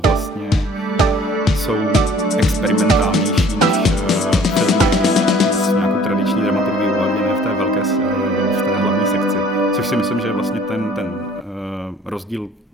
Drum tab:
HH |----------------|-x-x-x-x-x-x-x-x|-xox-xox-xox-xox|----------------|
SH |----------------|xxxxxxxxxxxxxxxx|xxxxxxxxxxxxxxxx|----------------|
SD |o---o---o---o---|o---o---o-o-o-o-|o-o-oooooooooo--|----------------|
BD |o---o---o---o---|o---o---o---o---|o---o---o-------|----------------|

HH |----------------|----------------|
SH |----------------|----------------|
SD |----------------|----------------|
BD |----------------|----------------|